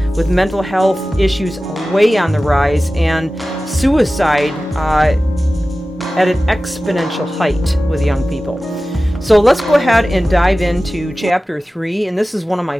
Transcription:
Already playing: F#3 C#4 D#4 G#4
0.14 G#1, shaker
0.31 F#1, shaker
0.46 shaker
0.78 F#3 C#4 D#4, shaker
0.82 G#4
0.97 shaker
1.12 G#1, kick, shaker
1.46 shaker
1.60 F#3 C#4 D#4, shaker
1.65 F#4
1.77 clap, shaker
2.11 shaker
2.27 G#2, shaker
2.41 D#2 F#3 C#4 D#4, kick, shaker
2.47 C5
2.75 D#2, shaker
2.93 C#2, shaker
3.09 shaker
3.40 F#3 C#4 D#4 C#5, clap, shaker
3.59 shaker
3.73 D#2, kick, shaker
4.05 F#3 C#4 D#4, kick, shaker
4.10 G#4
4.24 shaker
4.39 clap, shaker
4.71 kick, shaker
4.88 D#1, shaker
5.01 C#2 F3 C#4 D#4, kick, shaker
5.06 C5
5.36 C#2, shaker
5.54 G#1, shaker
5.70 shaker
5.99 F3 C#4 D#4, clap, shaker
6.04 C5
6.20 shaker
6.34 C#2, kick, shaker
6.67 shaker
6.82 F3 C#4 D#4, shaker
6.87 A#4
6.99 clap, shaker
7.32 shaker
7.49 G#1, shaker
7.62 C#2 F3 C#4 D#4, kick, shaker
7.67 C#5
7.96 C#2, shaker
8.13 G#1, shaker
8.30 shaker
8.61 F3 C#4 D#4 D#5, shaker
8.79 shaker
8.94 C#2, kick, shaker
9.27 kick, shaker
9.45 shaker
9.59 F3 C#4 D#4 C5, clap, shaker
9.92 kick, shaker
10.10 G#1, shaker
10.23 G#1 F#3 C#4 D#4, kick, shaker
10.28 G#4
10.58 G#1, shaker
10.75 F#1, shaker
10.91 shaker
11.21 F#3 C#4 D#4, shaker
11.27 G#4

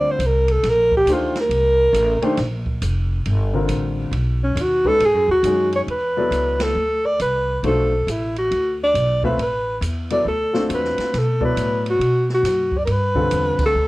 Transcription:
Already playing: D2 D3 G3 C4 F4 C5 D5
0.11 C5
0.19 C2, hi-hat pedal, ride
0.26 A#4
0.48 A4, ride
0.63 A#1, snare, ride
0.69 A#4
0.91 kick
0.97 G4
1.05 D2 D#3 A3 D4 G4 C5, hi-hat pedal, ride
1.13 F4
1.35 snare, ride
1.41 A#4
1.49 C2, ride
1.93 A1, hi-hat pedal, ride
2.22 D#3 A3 D4 G4 C5, muted upright bass stroke, ride
2.37 A#1, snare, ride
2.66 kick
2.82 F1, hi-hat pedal, ride
3.25 G1, ride
3.54 D3 G3 C4 F4 A#4
3.68 A1, hi-hat pedal, ride
4.12 B1, ride
4.44 C#4
4.56 D#2, hi-hat pedal, ride
4.62 F#4
4.85 D#3 G#3 C#4 F#4 A4 B4, kick
5.00 G#2, ride
5.05 G#4
5.14 F#2
5.28 D#2 F#4
5.43 F#2 D#3 G#3 C#4 F#4 G#4, hi-hat pedal, ride
5.73 C#5, ride
5.87 E2, ride
5.91 B4
6.17 F#3 B3 E4 A4 D5
6.31 C#2, hi-hat pedal, ride
6.60 A4, snare, ride
6.75 D2
7.05 D5
7.19 C2 B4, hi-hat pedal, ride
7.63 B1 F3 A3 D4 F#4 A4 C5, ride
8.07 A1 E4, hi-hat pedal, ride
8.36 F#4, ride
8.51 D2, ride
8.83 D5
8.94 B1, hi-hat pedal, ride
9.23 A3 C4 F4 B4 E5, kick
9.38 A1, ride
9.42 B4
9.81 E2, hi-hat pedal, ride
10.10 F#3 B3 E4 A4 D5, ride
10.25 D2 A4
10.53 A3 C4 D4 F4 F#4, snare
10.69 E2, hi-hat pedal, ride
10.75 B4
10.84 snare
10.98 muted upright bass stroke, snare, ride
11.14 B2, snare, ride
11.18 A4
11.41 F#3 B3 E4 A4 B4 D5, kick
11.56 A2, hi-hat pedal, ride
11.86 F#4, ride
11.99 B2, ride
12.29 snare
12.34 F#4
12.43 F#2, snare, hi-hat pedal, ride
12.72 kick
12.78 D5
12.85 G2 A#4, ride
12.92 B4
13.15 D3 G3 C4 F4 A4, kick
13.31 E2, hi-hat pedal, ride
13.58 muted upright bass stroke, kick, crash
13.65 A4
13.74 D2

